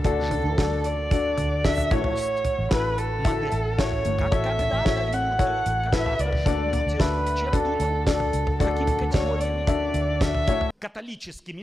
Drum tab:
HH |x-x-x-x-x-x-x-x-|x-x-x-x-x-x-x-x-|x-x-x-x-x-x-x-x-|x-x-x-x-x-x-x-x-|
SD |----o-------o---|----o-------o---|----o-------o---|----o-------o---|
FT |--o-------o--o-o|--o----------o-o|--o----------o-o|--o----------o-o|
BD |o---o---o---o-o-|----o---o---o---|o---o---o---o---|o---o---o---o---|

HH |x-x-x-x-x-x-x-x-|
SD |----o-------o---|
FT |--o----------o-o|
BD |o---o---o---o-o-|